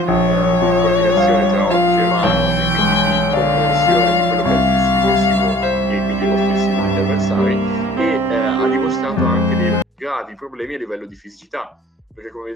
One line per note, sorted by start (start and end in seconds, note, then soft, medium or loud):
0.00 0.12 F3 soft
0.00 0.12 F4 soft
0.00 0.12 F5 soft
0.08 2.20 A#1 medium
0.08 1.17 F3 soft
0.08 1.72 C#5 medium
0.62 1.48 F3 soft
1.15 1.68 G3 soft
1.15 2.03 F5 soft
1.69 2.23 F3 soft
1.69 2.24 F4 soft
1.69 2.25 F5 medium
2.22 4.42 B1 soft
2.22 3.33 E3 soft
2.22 3.35 G5 medium
2.79 3.67 G#3 soft
3.32 3.88 D3 soft
3.32 4.23 D5 soft
3.32 4.46 F5 medium
3.87 4.45 F3 soft
3.87 4.45 F4 soft
4.44 6.75 C2 soft
4.44 5.51 G3 soft
4.44 5.64 F5 medium
5.04 5.97 G3 soft
5.62 7.39 G3 soft
5.62 6.55 C5 soft
5.62 7.99 E5 soft
6.21 7.15 G4 soft
6.78 7.75 G2 soft
7.37 8.34 G3 soft
7.37 7.99 A#3 soft
7.97 9.14 C4 soft
7.97 8.93 C5 soft
8.59 9.17 G4 soft
9.15 9.82 F2 soft
9.15 9.82 G#3 soft
9.20 9.82 C5 medium
9.73 9.82 G#3 soft